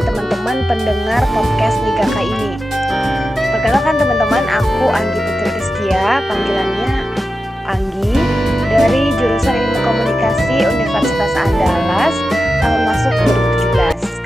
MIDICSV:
0, 0, Header, 1, 7, 480
1, 0, Start_track
1, 0, Tempo, 639659
1, 1074, Time_signature, 7, 3, 24, 8
1, 10448, End_track
2, 0, Start_track
2, 0, Title_t, "Soprano saxophone"
2, 0, Program_c, 0, 64
2, 0, Note_on_c, 0, 71, 85
2, 139, Note_on_c, 0, 66, 69
2, 150, Note_off_c, 0, 71, 0
2, 374, Note_on_c, 0, 67, 76
2, 385, Note_off_c, 0, 66, 0
2, 840, Note_off_c, 0, 67, 0
2, 844, Note_on_c, 0, 69, 84
2, 1563, Note_on_c, 0, 73, 85
2, 1574, Note_off_c, 0, 69, 0
2, 1835, Note_off_c, 0, 73, 0
2, 2038, Note_on_c, 0, 79, 94
2, 2486, Note_off_c, 0, 79, 0
2, 2527, Note_on_c, 0, 76, 87
2, 2744, Note_off_c, 0, 76, 0
2, 2765, Note_on_c, 0, 74, 106
2, 3481, Note_on_c, 0, 69, 79
2, 3492, Note_off_c, 0, 74, 0
2, 3721, Note_on_c, 0, 76, 89
2, 3732, Note_off_c, 0, 69, 0
2, 4198, Note_off_c, 0, 76, 0
2, 4205, Note_on_c, 0, 74, 73
2, 4439, Note_on_c, 0, 67, 80
2, 4451, Note_off_c, 0, 74, 0
2, 5878, Note_off_c, 0, 67, 0
2, 6125, Note_on_c, 0, 71, 82
2, 6483, Note_on_c, 0, 76, 80
2, 6494, Note_off_c, 0, 71, 0
2, 6601, Note_on_c, 0, 74, 93
2, 6613, Note_off_c, 0, 76, 0
2, 7072, Note_off_c, 0, 74, 0
2, 7076, Note_on_c, 0, 71, 86
2, 7552, Note_on_c, 0, 74, 87
2, 7564, Note_off_c, 0, 71, 0
2, 7789, Note_on_c, 0, 76, 102
2, 7800, Note_off_c, 0, 74, 0
2, 8157, Note_on_c, 0, 73, 87
2, 8169, Note_off_c, 0, 76, 0
2, 8277, Note_off_c, 0, 73, 0
2, 8288, Note_on_c, 0, 71, 93
2, 8645, Note_on_c, 0, 69, 76
2, 8656, Note_off_c, 0, 71, 0
2, 8768, Note_on_c, 0, 73, 94
2, 8780, Note_off_c, 0, 69, 0
2, 9240, Note_on_c, 0, 76, 95
2, 9251, Note_off_c, 0, 73, 0
2, 9465, Note_off_c, 0, 76, 0
2, 9469, Note_on_c, 0, 79, 107
2, 9838, Note_on_c, 0, 75, 93
2, 9850, Note_off_c, 0, 79, 0
2, 9948, Note_on_c, 0, 74, 101
2, 9959, Note_off_c, 0, 75, 0
2, 10309, Note_on_c, 0, 72, 89
2, 10321, Note_off_c, 0, 74, 0
2, 10439, Note_off_c, 0, 72, 0
2, 10448, End_track
3, 0, Start_track
3, 0, Title_t, "Flugelhorn"
3, 0, Program_c, 1, 56
3, 6112, Note_on_c, 1, 64, 86
3, 9240, Note_off_c, 1, 64, 0
3, 9477, Note_on_c, 1, 70, 109
3, 10448, Note_off_c, 1, 70, 0
3, 10448, End_track
4, 0, Start_track
4, 0, Title_t, "Tine electric piano"
4, 0, Program_c, 2, 4
4, 0, Note_on_c, 2, 66, 69
4, 239, Note_off_c, 2, 66, 0
4, 360, Note_on_c, 2, 78, 67
4, 537, Note_off_c, 2, 78, 0
4, 605, Note_on_c, 2, 78, 67
4, 958, Note_off_c, 2, 78, 0
4, 1078, Note_on_c, 2, 67, 80
4, 1255, Note_off_c, 2, 67, 0
4, 1325, Note_on_c, 2, 64, 61
4, 1499, Note_off_c, 2, 64, 0
4, 1561, Note_on_c, 2, 59, 66
4, 1737, Note_off_c, 2, 59, 0
4, 1805, Note_on_c, 2, 61, 61
4, 2158, Note_off_c, 2, 61, 0
4, 2283, Note_on_c, 2, 61, 69
4, 2458, Note_off_c, 2, 61, 0
4, 2514, Note_on_c, 2, 66, 60
4, 2693, Note_off_c, 2, 66, 0
4, 2757, Note_on_c, 2, 67, 71
4, 3113, Note_off_c, 2, 67, 0
4, 3237, Note_on_c, 2, 66, 81
4, 3594, Note_off_c, 2, 66, 0
4, 3720, Note_on_c, 2, 66, 78
4, 3896, Note_off_c, 2, 66, 0
4, 3954, Note_on_c, 2, 66, 68
4, 4312, Note_off_c, 2, 66, 0
4, 6122, Note_on_c, 2, 59, 86
4, 6477, Note_off_c, 2, 59, 0
4, 6601, Note_on_c, 2, 64, 73
4, 6777, Note_off_c, 2, 64, 0
4, 6833, Note_on_c, 2, 64, 73
4, 7013, Note_off_c, 2, 64, 0
4, 7081, Note_on_c, 2, 62, 66
4, 7436, Note_off_c, 2, 62, 0
4, 7565, Note_on_c, 2, 67, 72
4, 7740, Note_off_c, 2, 67, 0
4, 7802, Note_on_c, 2, 64, 82
4, 7978, Note_off_c, 2, 64, 0
4, 8043, Note_on_c, 2, 62, 71
4, 8398, Note_off_c, 2, 62, 0
4, 8518, Note_on_c, 2, 64, 64
4, 8695, Note_off_c, 2, 64, 0
4, 8750, Note_on_c, 2, 64, 78
4, 8931, Note_off_c, 2, 64, 0
4, 8992, Note_on_c, 2, 62, 78
4, 9351, Note_off_c, 2, 62, 0
4, 9475, Note_on_c, 2, 63, 83
4, 9832, Note_off_c, 2, 63, 0
4, 9960, Note_on_c, 2, 67, 75
4, 10137, Note_off_c, 2, 67, 0
4, 10202, Note_on_c, 2, 67, 81
4, 10378, Note_off_c, 2, 67, 0
4, 10448, End_track
5, 0, Start_track
5, 0, Title_t, "Grand piano"
5, 0, Program_c, 3, 0
5, 6114, Note_on_c, 3, 55, 59
5, 6117, Note_on_c, 3, 62, 57
5, 6120, Note_on_c, 3, 64, 55
5, 6123, Note_on_c, 3, 71, 67
5, 7765, Note_off_c, 3, 55, 0
5, 7766, Note_off_c, 3, 62, 0
5, 7768, Note_off_c, 3, 64, 0
5, 7769, Note_off_c, 3, 71, 0
5, 7787, Note_on_c, 3, 55, 62
5, 7795, Note_on_c, 3, 64, 56
5, 7796, Note_on_c, 3, 62, 61
5, 7802, Note_on_c, 3, 71, 71
5, 9441, Note_off_c, 3, 55, 0
5, 9445, Note_off_c, 3, 62, 0
5, 9445, Note_off_c, 3, 64, 0
5, 9449, Note_off_c, 3, 71, 0
5, 9470, Note_on_c, 3, 51, 64
5, 9471, Note_on_c, 3, 63, 65
5, 9477, Note_on_c, 3, 67, 61
5, 9481, Note_on_c, 3, 70, 68
5, 10448, Note_off_c, 3, 51, 0
5, 10448, Note_off_c, 3, 63, 0
5, 10448, Note_off_c, 3, 67, 0
5, 10448, Note_off_c, 3, 70, 0
5, 10448, End_track
6, 0, Start_track
6, 0, Title_t, "Upright bass"
6, 0, Program_c, 4, 32
6, 0, Note_on_c, 4, 38, 69
6, 86, Note_off_c, 4, 38, 0
6, 839, Note_on_c, 4, 38, 75
6, 942, Note_off_c, 4, 38, 0
6, 1072, Note_on_c, 4, 33, 75
6, 1283, Note_off_c, 4, 33, 0
6, 1318, Note_on_c, 4, 33, 78
6, 1421, Note_off_c, 4, 33, 0
6, 1558, Note_on_c, 4, 33, 68
6, 1766, Note_off_c, 4, 33, 0
6, 2282, Note_on_c, 4, 33, 80
6, 2699, Note_off_c, 4, 33, 0
6, 2757, Note_on_c, 4, 31, 76
6, 2966, Note_off_c, 4, 31, 0
6, 3000, Note_on_c, 4, 31, 81
6, 3208, Note_off_c, 4, 31, 0
6, 3238, Note_on_c, 4, 38, 72
6, 3446, Note_off_c, 4, 38, 0
6, 4199, Note_on_c, 4, 31, 79
6, 4302, Note_off_c, 4, 31, 0
6, 6113, Note_on_c, 4, 31, 82
6, 6219, Note_off_c, 4, 31, 0
6, 6356, Note_on_c, 4, 38, 81
6, 6986, Note_off_c, 4, 38, 0
6, 7073, Note_on_c, 4, 43, 74
6, 7284, Note_off_c, 4, 43, 0
6, 7675, Note_on_c, 4, 31, 80
6, 7780, Note_off_c, 4, 31, 0
6, 7792, Note_on_c, 4, 31, 85
6, 7899, Note_off_c, 4, 31, 0
6, 8036, Note_on_c, 4, 38, 77
6, 8665, Note_off_c, 4, 38, 0
6, 8752, Note_on_c, 4, 43, 75
6, 8963, Note_off_c, 4, 43, 0
6, 9347, Note_on_c, 4, 37, 80
6, 9455, Note_off_c, 4, 37, 0
6, 9468, Note_on_c, 4, 39, 89
6, 9576, Note_off_c, 4, 39, 0
6, 9707, Note_on_c, 4, 34, 94
6, 10341, Note_off_c, 4, 34, 0
6, 10448, End_track
7, 0, Start_track
7, 0, Title_t, "Drums"
7, 112, Note_on_c, 9, 42, 52
7, 187, Note_off_c, 9, 42, 0
7, 353, Note_on_c, 9, 42, 73
7, 428, Note_off_c, 9, 42, 0
7, 593, Note_on_c, 9, 42, 53
7, 668, Note_off_c, 9, 42, 0
7, 834, Note_on_c, 9, 42, 47
7, 909, Note_off_c, 9, 42, 0
7, 1075, Note_on_c, 9, 36, 92
7, 1075, Note_on_c, 9, 42, 71
7, 1150, Note_off_c, 9, 36, 0
7, 1150, Note_off_c, 9, 42, 0
7, 1312, Note_on_c, 9, 42, 58
7, 1387, Note_off_c, 9, 42, 0
7, 1551, Note_on_c, 9, 38, 97
7, 1551, Note_on_c, 9, 42, 65
7, 1626, Note_off_c, 9, 38, 0
7, 1626, Note_off_c, 9, 42, 0
7, 1792, Note_on_c, 9, 42, 55
7, 1867, Note_off_c, 9, 42, 0
7, 2033, Note_on_c, 9, 42, 81
7, 2108, Note_off_c, 9, 42, 0
7, 2276, Note_on_c, 9, 42, 52
7, 2351, Note_off_c, 9, 42, 0
7, 2519, Note_on_c, 9, 42, 42
7, 2594, Note_off_c, 9, 42, 0
7, 2755, Note_on_c, 9, 36, 76
7, 2755, Note_on_c, 9, 42, 70
7, 2830, Note_off_c, 9, 36, 0
7, 2830, Note_off_c, 9, 42, 0
7, 2993, Note_on_c, 9, 42, 53
7, 3068, Note_off_c, 9, 42, 0
7, 3232, Note_on_c, 9, 38, 97
7, 3232, Note_on_c, 9, 42, 73
7, 3307, Note_off_c, 9, 38, 0
7, 3307, Note_off_c, 9, 42, 0
7, 3477, Note_on_c, 9, 42, 50
7, 3552, Note_off_c, 9, 42, 0
7, 3714, Note_on_c, 9, 42, 78
7, 3790, Note_off_c, 9, 42, 0
7, 3955, Note_on_c, 9, 42, 49
7, 4030, Note_off_c, 9, 42, 0
7, 4192, Note_on_c, 9, 42, 43
7, 4267, Note_off_c, 9, 42, 0
7, 4431, Note_on_c, 9, 49, 71
7, 4432, Note_on_c, 9, 36, 90
7, 4506, Note_off_c, 9, 49, 0
7, 4507, Note_off_c, 9, 36, 0
7, 6112, Note_on_c, 9, 49, 78
7, 6114, Note_on_c, 9, 36, 102
7, 6187, Note_off_c, 9, 49, 0
7, 6189, Note_off_c, 9, 36, 0
7, 6349, Note_on_c, 9, 42, 62
7, 6354, Note_on_c, 9, 36, 66
7, 6424, Note_off_c, 9, 42, 0
7, 6429, Note_off_c, 9, 36, 0
7, 6590, Note_on_c, 9, 38, 91
7, 6590, Note_on_c, 9, 42, 75
7, 6665, Note_off_c, 9, 38, 0
7, 6665, Note_off_c, 9, 42, 0
7, 6835, Note_on_c, 9, 42, 55
7, 6910, Note_off_c, 9, 42, 0
7, 7072, Note_on_c, 9, 42, 86
7, 7074, Note_on_c, 9, 36, 109
7, 7147, Note_off_c, 9, 42, 0
7, 7149, Note_off_c, 9, 36, 0
7, 7312, Note_on_c, 9, 42, 50
7, 7387, Note_off_c, 9, 42, 0
7, 7549, Note_on_c, 9, 42, 46
7, 7624, Note_off_c, 9, 42, 0
7, 7789, Note_on_c, 9, 42, 65
7, 7792, Note_on_c, 9, 36, 97
7, 7864, Note_off_c, 9, 42, 0
7, 7867, Note_off_c, 9, 36, 0
7, 8029, Note_on_c, 9, 42, 58
7, 8032, Note_on_c, 9, 36, 67
7, 8104, Note_off_c, 9, 42, 0
7, 8107, Note_off_c, 9, 36, 0
7, 8272, Note_on_c, 9, 38, 111
7, 8272, Note_on_c, 9, 42, 74
7, 8347, Note_off_c, 9, 38, 0
7, 8347, Note_off_c, 9, 42, 0
7, 8515, Note_on_c, 9, 38, 32
7, 8515, Note_on_c, 9, 42, 55
7, 8590, Note_off_c, 9, 38, 0
7, 8590, Note_off_c, 9, 42, 0
7, 8750, Note_on_c, 9, 42, 87
7, 8751, Note_on_c, 9, 36, 108
7, 8825, Note_off_c, 9, 42, 0
7, 8826, Note_off_c, 9, 36, 0
7, 8992, Note_on_c, 9, 42, 57
7, 9067, Note_off_c, 9, 42, 0
7, 9229, Note_on_c, 9, 42, 52
7, 9304, Note_off_c, 9, 42, 0
7, 9469, Note_on_c, 9, 42, 74
7, 9470, Note_on_c, 9, 36, 94
7, 9544, Note_off_c, 9, 42, 0
7, 9545, Note_off_c, 9, 36, 0
7, 9707, Note_on_c, 9, 42, 62
7, 9710, Note_on_c, 9, 36, 72
7, 9782, Note_off_c, 9, 42, 0
7, 9785, Note_off_c, 9, 36, 0
7, 9953, Note_on_c, 9, 38, 105
7, 9953, Note_on_c, 9, 42, 83
7, 10028, Note_off_c, 9, 38, 0
7, 10028, Note_off_c, 9, 42, 0
7, 10195, Note_on_c, 9, 42, 57
7, 10270, Note_off_c, 9, 42, 0
7, 10448, End_track
0, 0, End_of_file